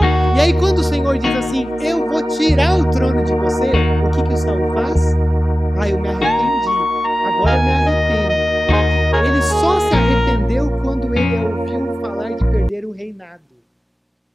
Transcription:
0.00 D#2 D#3 A#3 D#4 F#4 A#4
0.04 F#4
1.23 A#1 D#3 A#3 D#4 F#4
2.49 D#2
3.73 D#2 D#3 A#3 D#4 F#4
4.95 D#2 A#3 D#4 F#4 A#4
6.20 A#1 D#3 A#3 D#4 F#4
6.25 A#5
6.67 C#6
7.07 A#5
7.44 D#2 D#5 F5 G#5
7.89 D#5
8.29 D#5
8.69 D#2 D#3 A#3 D#4 F#4
8.73 G#4 C5 D#5
9.13 G#4 A#4 C#5
9.53 G#4
9.92 A#1 A#2 F3 A#3 C#4 F4 A#4
11.16 F2 A#2 F3 A#3 C#4
12.41 A#1

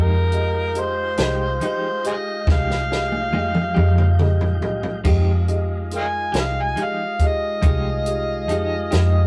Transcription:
Already playing: F2 F3 G#3 D#4 F4 G4 G#4 A#4 D#5 G5
0.32 G4 G#4 D#5, closed hi-hat
0.75 G4 G#4 D#5, closed hi-hat
0.80 C5
1.17 C2 G#3 D#4 G4 G#4 D#5, snare, closed hi-hat
1.61 F3 G#3 D#4 G4 G#4 D#5, closed hi-hat
1.66 C5
2.04 G4 G#4 C5 D#5, closed hi-hat
2.47 C2 F3 G#3 D#4 G4 G#4 D#5, kick, snare
2.52 F5
2.70 snare
2.90 G4 G#4 D#5, snare
3.12 high tom
3.33 F2 F3 G#3 D#4 G4 G#4 D#5, high tom
3.55 mid tom
3.74 F2 G#3 D#4 G4 G#4 D#5, mid tom
3.98 mid tom
4.19 G4 G#4 D#5, mid tom
4.41 floor tom
4.61 C2 G4 G#4 D#5, floor tom
4.83 floor tom
5.04 F2 F3 G#3 D#4 F4 G4 G#4 D#5, kick, crash
5.48 G4 G#4 D#5, closed hi-hat
5.91 F4 G#4 A#4, closed hi-hat
5.97 D#5 F5 G#5
6.32 C2 G#3 D#4 G4 G#4 D#5, snare, closed hi-hat
6.40 F5
6.62 G#5
6.76 F3 G#3 D#4 G4 G#4 D#5, closed hi-hat
6.83 F5
7.19 G4 G#4 D#5, kick, closed hi-hat
7.27 D#5
7.62 C2 F3 G#3 D#4 G4 G#4 D#5, kick, closed hi-hat
8.06 G4 G#4 D#5, closed hi-hat
8.48 F2 F3 G#3 D#4 G4 G#4 D#5, closed hi-hat
8.91 F2 G#3 D#4 G4 G#4 D#5, snare, closed hi-hat

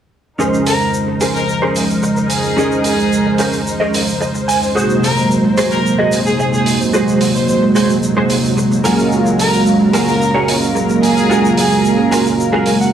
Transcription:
0.38 C#3 F3 G#3 C#4 D#4 G#4 A#4 C5, shaker
0.54 shaker
0.66 A#4, open hi-hat, shaker
0.81 shaker
0.94 shaker
1.07 muted clean electric guitar stroke
1.21 C#4 D#4 G#4 A#4 C5, open hi-hat, shaker
1.35 A#4, shaker
1.49 shaker
1.62 C#4 D#4 G#4 A#4 C5
1.76 open hi-hat, shaker
1.90 shaker
2.03 muted clean electric guitar stroke, shaker
2.17 muted clean electric guitar stroke, shaker
2.30 G#4, open hi-hat, shaker
2.44 shaker
2.57 C#4 D#4 G#4 A#4 D#5, shaker
2.72 shaker
2.84 G#4, open hi-hat, shaker
2.99 shaker
3.13 shaker
3.25 muted clean electric guitar stroke
3.38 C#4 D#4 G#4 A#4 C5, open hi-hat, shaker
3.53 shaker
3.67 shaker
3.80 C#4 D#4 G#4 A#4 D#5
3.94 open hi-hat, shaker
4.08 shaker
4.21 D#5, muted clean electric guitar stroke, shaker
4.34 muted clean electric guitar stroke, shaker
4.48 G#5, open hi-hat, shaker
4.63 shaker
4.75 C3 F#3 G#3 A#3 D#4 F#4 G#4 C5, shaker
4.90 shaker
5.03 A#4, open hi-hat, shaker
5.17 shaker
5.31 shaker
5.44 muted clean electric guitar stroke
5.58 F#4 G#4 C5, open hi-hat, shaker
5.71 A#4, shaker
5.86 shaker
5.99 F#4 G#4 D#5
6.12 open hi-hat, shaker
6.26 G#4, shaker
6.39 G#4, muted clean electric guitar stroke, shaker
6.53 G#4, muted clean electric guitar stroke, shaker
6.66 open hi-hat, shaker
6.81 shaker
6.93 F#4 G#4 C5, shaker
7.08 shaker
7.21 open hi-hat, shaker
7.35 C5, shaker
7.48 C5, shaker
7.62 muted clean electric guitar stroke
7.75 F#4 G#4 C5, open hi-hat, shaker
7.90 shaker
8.03 shaker
8.17 F#4 G#4 C5
8.30 open hi-hat, shaker
8.45 shaker
8.57 muted clean electric guitar stroke, shaker
8.71 muted clean electric guitar stroke, shaker
8.84 C#3 F#3 G#3 A#3 F4 F#4 G#4 A#4 F5, open hi-hat, shaker
8.99 shaker
9.12 shaker
9.26 shaker
9.39 A#4, open hi-hat, shaker
9.54 shaker
9.66 shaker
9.80 muted clean electric guitar stroke
9.93 F4 F#4 G#4 A#4, open hi-hat, shaker
10.07 A#4, shaker
10.22 shaker
10.34 F4 F#4 G#4 C#5
10.48 open hi-hat, shaker
10.63 shaker
10.75 muted clean electric guitar stroke, shaker
10.89 muted clean electric guitar stroke, shaker
11.03 G#4, open hi-hat, shaker
11.17 shaker
11.30 F4 F#4 G#4 A#4, shaker
11.45 shaker
11.57 G#4, open hi-hat, shaker
11.71 shaker
11.85 shaker
11.98 muted clean electric guitar stroke
12.11 F4 F#4 G#4 A#4, open hi-hat, shaker
12.26 shaker
12.40 shaker
12.53 F4 F#4 G#4 A#4
12.66 G#5, open hi-hat, shaker
12.80 F#5, shaker

